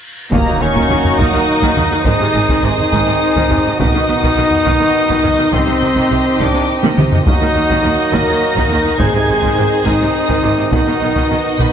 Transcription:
Already playing: reverse cymbal
0.31 D#2 D#3 F#3 A#3 D#4 F#4 A#4 A#5, taiko, impact
0.47 D#2 D#3
0.60 D#2 D#3 C#4 C#6
0.75 D#2 D#3, taiko
0.90 D#2 D#3
1.05 taiko low
1.18 D#2 D#3 D#4 D#6, taiko
1.33 D#2 D#3
1.62 D#2 D#3, taiko
1.77 D#2 D#3, taiko low
1.91 D#2 D#3
2.05 G#1 G#2 D#3 C4 D#4 G#4 C5 D#6, taiko
2.20 G#2 C3
2.35 G#1 G#2 C3
2.49 G#2 D#3, taiko
2.63 G#1 G#2 C3 D#4 D#6
2.78 taiko low
2.93 G#1 G#2 D#3, taiko
3.06 G#2 C3
3.36 G#2 D#3, taiko
3.51 G#1 G#2 C3, taiko low
3.65 G#2 C3
3.78 B1 B2 D#3 B3 D#4 F#4 D#5 D#6, taiko
3.94 B2 D#3
4.09 B1 B2 D#3
4.22 B2 D#3, taiko
4.37 B1 B2 D#3
4.52 taiko low
4.66 B1 B2 D#3, taiko
4.81 B2 D#3
5.09 B2 D#3, taiko
5.23 B1 B2 D#3, taiko low
5.38 B2 D#3
5.52 C2 C3 D#3 C4 G4 C6, taiko
5.67 C3
5.82 C2 C3
5.96 C3 D#3, taiko
6.10 C2 C3
6.39 C2 C3 D#3 D4 D6, taiko
6.54 C3
6.83 C3 D#3, taiko high
6.97 C2 C3, taiko mid
7.12 C3, taiko low
7.26 D#2 D#3 F#3 A#3 D#4 F#4 D#5 D#6, taiko
7.41 D#2 D#3
7.55 D#2 D#3
7.70 D#2 D#3, taiko
7.83 D#2 D#3
8.12 D#2 D#3 A#4 A#6, taiko
8.27 D#2 D#3
8.56 D#2 D#3, taiko
8.70 D#2 D#3
8.85 D#2 D#3
8.98 G#1 G#2 D#3 C4 G#4 C5 G#6, taiko
9.14 G#2 C3
9.28 G#1 G#2 C3
9.41 G#2 D#3, taiko
9.57 G#1 G#2 C3
9.86 G#1 G#2 D#3 D#4 D#6, taiko
10.00 G#2 C3
10.29 G#2 D#3, taiko
10.44 G#1 G#2 C3
10.58 G#2 C3
10.72 B1 B2 D#3 B3 D#4 F#4 D#5 D#6, taiko
10.87 B2 D#3
11.01 B1 B2 D#3
11.16 B2 D#3, taiko
11.30 B1 B2 D#3
11.59 B1 B2 D#3 B3 B5, taiko

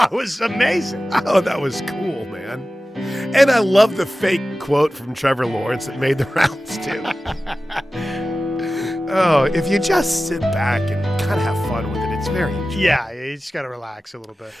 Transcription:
0.47 G2 D3 E3 G3 B3 G4
1.40 E3 G3 B3 G4
1.72 G2 D3 E3 G3 B3 G4
2.02 E3 G3 B3 G4
2.95 C3 G3 C4 D4 G4
3.89 C4 D4 G4
4.20 C3 G3 C4 D4 G4
4.51 C4 D4 G4
5.44 D3 F#3 A3 D4 E4
6.37 A3 D4 E4
6.68 D3 F#3 A3 D4 E4
6.99 A3 D4 E4
7.92 E2 B2 E3 G3 B3 E4
9.15 E2 B2 E3 G3 B3 E4
10.40 G1 G2 D3 E3 G3 B3 E4 E5
10.71 E3 G3 B3 E4 D5
11.02 G2 D3 E3 G3 B3 E4 B4
11.33 E3 G3 B3 E4 A4
11.63 D2 E3 G3 B3 E4 B4
11.95 E3 G3 B3 E4 A4
12.26 G2 D3 E3 G3 B3 E4 B4
12.57 E3 G3 B3 E4
12.87 C2 C3 G3 C4 D4 G4 D5

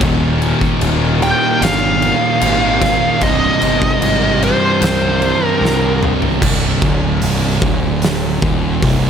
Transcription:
0.00 D#1 D#2 A#2 D#3, kick, crash
0.42 crash
0.61 kick
0.81 D#1, crash
1.21 D#2 A#2 D#3 G5, crash
1.60 G1 D#2 A#2 F5, crash
1.65 D#3, snare
2.02 crash
2.41 G#1 D#2 A#2 D#3, crash
2.82 kick, snare, crash
3.21 C1 C2 G2 C3 D#5, kick, crash
3.61 G1, crash
3.82 kick
4.01 G#1, crash
4.41 C2 G2 C3 C5, crash
4.80 C2 G2 C3, snare, crash
5.22 crash
5.47 A#4
5.61 C2 G2 C3
5.65 snare
6.03 mid tom
6.22 floor tom
6.42 C1 C2, kick, crash
6.82 D1 D2, kick
7.22 C1 C2, open hi-hat
7.62 D1 D2, kick
8.02 snare, open hi-hat
8.42 D#1 D#2, kick
8.82 C1 C2, kick, open hi-hat

